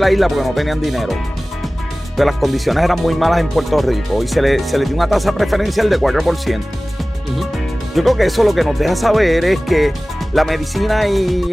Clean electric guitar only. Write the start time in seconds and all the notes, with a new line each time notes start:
0.03 B3 D#4 F#4 A#4
0.83 muted clean electric guitar stroke
1.10 D#4 E4 F#4 G#4
1.51 D#4 E4 F#4 G#4
1.78 D#4 E4 F#4 G#4
2.17 D#4 E4 F#4 G#4
2.98 muted clean electric guitar stroke
3.24 B3 F#4 G#4 A#4
3.65 B3 F#4 G#4 A#4
3.92 B3 F#4 G#4 A#4
4.31 B3 F#4 G#4 A#4
5.12 muted clean electric guitar stroke
5.38 C#4 D#4 F4 B4
5.79 C#4 D#4 F4 B4
6.06 C#4 D#4 F4 B4
6.46 C#4 D#4 F4 C#5
7.27 muted clean electric guitar stroke
7.53 B3 D#4 F#4 A#4
7.95 B3 D#4 F#4 A#4
8.21 B3 D#4 F#4 A#4
8.61 B3 D#4 F#4 A#4
9.41 muted clean electric guitar stroke
9.68 D#4 E4 F#4 G#4
10.09 D#4 E4 F#4 G#4
10.35 D#4 E4 F#4 G#4
10.74 D#4 E4 F#4 G#4